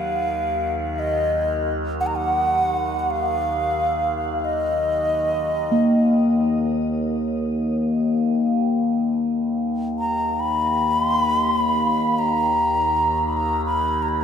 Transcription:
Already playing: synth drone D#2, singing bowl F#3, xiao F5
0.95 xiao D#5 F5
2.00 xiao F#5
2.07 xiao A#5
2.16 xiao F#5
2.99 xiao F#5
3.11 xiao F5
4.44 xiao D#5
5.72 singing bowl A#3
8.63 synth drone D#2
9.99 xiao A#5
10.40 xiao B5
11.04 xiao C6
11.21 xiao B5
11.40 xiao C6
11.57 xiao B5
12.18 xiao A#5
13.27 xiao B5
13.33 xiao A#5 B5
13.66 xiao B5
14.02 xiao A#5
14.09 xiao B5
14.17 xiao B5

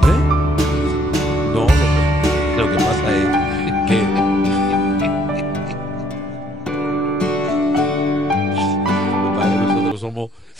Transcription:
0.03 fingered electric bass D2, steel-string acoustic guitar D3, pedal steel guitar G4 A4 E5, upright piano C6 E6, kick, closed hi-hat
0.24 pedal steel guitar F#4
0.30 pedal steel guitar D5, upright piano D6
0.58 steel-string acoustic guitar D3 A3 D4 F#4, snare, closed hi-hat
0.85 steel-string acoustic guitar D4 F#4
1.13 steel-string acoustic guitar D3 A3 D4 F#4, snare, closed hi-hat
1.68 fingered electric bass D2, steel-string acoustic guitar D3, clean electric guitar D4, pedal steel guitar F#4 D5 A5, kick, crash
1.83 clean electric guitar F4
1.97 clean electric guitar A#4
2.23 steel-string acoustic guitar D3 A3 D4 F#4, snare, ride
2.53 clean electric guitar F4
2.67 clean electric guitar D4
2.77 steel-string acoustic guitar D3 A3 D4 F#4, clean electric guitar F4, upright piano F#5, snare, ride
3.06 steel-string acoustic guitar D4 F#4, clean electric guitar D4
3.25 upright piano F#5
3.33 steel-string acoustic guitar G2, upright piano G5
3.88 steel-string acoustic guitar G3 B3 D4 G4, pedal steel guitar F#4 A4 D5
4.10 pedal steel guitar G4
4.16 steel-string acoustic guitar D4 G4, pedal steel guitar B4, upright piano G5
4.44 steel-string acoustic guitar G3 B3 D4 G4
4.73 upright piano G5
4.99 steel-string acoustic guitar D3, upright piano E5
5.29 upright piano D5
5.55 steel-string acoustic guitar B2
6.11 steel-string acoustic guitar C3
6.66 steel-string acoustic guitar D3, pedal steel guitar F#4 B4 D5
6.93 pedal steel guitar A4
7.20 steel-string acoustic guitar D3 A3 D4 F#4
7.48 steel-string acoustic guitar D4, upright piano E5
7.75 steel-string acoustic guitar D3 A3 D4 F#4, upright piano F#5
8.30 steel-string acoustic guitar G2, upright piano G5
8.58 upright piano A5
8.86 steel-string acoustic guitar G3 B3 D4 G4, pedal steel guitar F#4, upright piano B5
8.90 pedal steel guitar A4 D5
9.09 pedal steel guitar G4
9.13 pedal steel guitar B4, upright piano A5
9.41 steel-string acoustic guitar G3 B3 D4 G4, upright piano G5
9.70 steel-string acoustic guitar D4 G4, upright piano G5

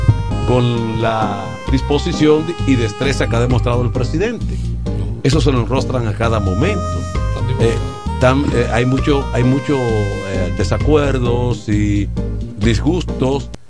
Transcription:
Already playing: harmonica C5
0.09 fingered electric bass G1, tonewheel organ F2 C3, harmonica A#4, closed hi-hat
0.30 fingered electric bass G#1, clean electric guitar F3 C4 D#4 G#4, tonewheel organ G#3 D#4 F4, harmonica G#4, closed hi-hat
0.54 tonewheel organ F2 C3
0.76 harmonica A#4, closed hi-hat, low conga
1.00 tonewheel organ D#2 A#2, closed hi-hat
1.21 clean electric guitar D#3 A#3 C4 G4, tonewheel organ G3 C4 D#4, harmonica C5, closed hi-hat, low conga
1.45 tonewheel organ D#2 A#2
1.67 fingered electric bass C2, harmonica A#4, kick, cross-stick, closed hi-hat
1.90 tonewheel organ D#2 A#2, harmonica G4, closed hi-hat
2.13 clean electric guitar D#3 A#3 C4 G4, tonewheel organ G3 C4 D#4, harmonica G#4, open hi-hat, low conga
2.37 tonewheel organ D#2 A#2
2.58 fingered electric bass G#1, closed hi-hat, low conga
2.82 tonewheel organ G#2 D#3, closed hi-hat
3.03 fingered electric bass G1, clean electric guitar G3 C4 D#4 G4, tonewheel organ G#3 C4 G4, closed hi-hat
3.27 fingered electric bass A#1, tonewheel organ G#2 D#3, harmonica G4
3.50 fingered electric bass G#1, kick, cross-stick, closed hi-hat
3.73 fingered electric bass G1, tonewheel organ G#2 D#3, closed hi-hat
3.95 fingered electric bass G#1, clean electric guitar G3 C4 D#4 G4, tonewheel organ G#3 C4 G4, closed hi-hat
4.19 tonewheel organ G#2 D#3
4.40 fingered electric bass A#1, closed hi-hat, low conga
4.64 tonewheel organ A#2 F3, closed hi-hat
4.86 fingered electric bass G#1, clean electric guitar F3 A#3 D4 G#4, tonewheel organ A#3 D4 G#4, closed hi-hat, low conga
5.09 tonewheel organ A#2 F3
5.31 fingered electric bass G#1, kick, cross-stick, closed hi-hat
5.55 tonewheel organ A#2 F3, closed hi-hat
5.77 clean electric guitar F3 A#3 D4 G#4, tonewheel organ A#3 D4 G#4, open hi-hat, low conga
6.00 tonewheel organ A#2 F3
6.23 fingered electric bass F1, harmonica D#5, closed hi-hat, low conga
6.46 tonewheel organ F2 C3, closed hi-hat
6.67 tonewheel organ G#3 D#4 F4, clean electric guitar G#3 C4 D#4 G#4, closed hi-hat
6.92 tonewheel organ F2 C3
7.15 fingered electric bass G#1, harmonica C5, kick, cross-stick, closed hi-hat
7.37 fingered electric bass G1, tonewheel organ F2 C3, harmonica A#4, closed hi-hat
7.58 fingered electric bass G#1, tonewheel organ G#3 D#4 F4, clean electric guitar G#3 C4 D#4 G#4, closed hi-hat
7.63 harmonica G#4
7.83 tonewheel organ F2 C3
8.05 fingered electric bass D#2, harmonica A#4, closed hi-hat, low conga
8.29 tonewheel organ D#2 A#2, closed hi-hat
8.51 fingered electric bass C2, clean electric guitar D#3 A#3 C4 G4, tonewheel organ G3 C4 D#4, harmonica D#5, closed hi-hat, low conga
8.75 tonewheel organ D#2 A#2
8.97 fingered electric bass A#1, harmonica D5, kick, cross-stick, closed hi-hat
9.21 tonewheel organ D#2 A#2, harmonica A#4, closed hi-hat
9.42 clean electric guitar D#3 A#3 C4 G4, tonewheel organ G3 C4 D#4, harmonica C5, open hi-hat, low conga
9.67 tonewheel organ D#2 A#2
9.89 fingered electric bass G#1, closed hi-hat, low conga
10.12 tonewheel organ G#2 D#3, closed hi-hat
10.34 fingered electric bass G1, clean electric guitar G3 C4 D#4 G4, tonewheel organ G#3 C4 G4, closed hi-hat
10.57 fingered electric bass F1, tonewheel organ G#2 D#3, closed hi-hat
10.80 fingered electric bass G1, kick, cross-stick, closed hi-hat, high conga
11.04 fingered electric bass G#1, tonewheel organ G#2 D#3, closed hi-hat
11.25 fingered electric bass G1, clean electric guitar G3 C4 D#4 G4, tonewheel organ G#3 C4 G4, closed hi-hat, high conga
11.50 tonewheel organ G#2 D#3, closed hi-hat
11.71 fingered electric bass A#1, closed hi-hat, low conga
11.95 tonewheel organ A#2 F3, closed hi-hat
12.17 fingered electric bass G#1, clean electric guitar F3 A#3 D4 G#4, tonewheel organ A#3 D4 G#4, closed hi-hat, low conga
12.41 tonewheel organ A#2 F3, closed hi-hat, high conga
12.62 fingered electric bass A#1, kick, cross-stick, closed hi-hat
12.87 tonewheel organ A#2 F3, closed hi-hat
13.08 clean electric guitar F3 A#3 D4 G#4, tonewheel organ A#3 D4 G#4, open hi-hat, high conga, low conga
13.32 tonewheel organ A#2 F3, closed hi-hat, high conga

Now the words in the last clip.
con la disposición y destreza que ha demostrado el presidente. Eso se lo enrostran a cada momento. Eh, eh, hay mucho, hay mucho eh, desacuerdos y disgustos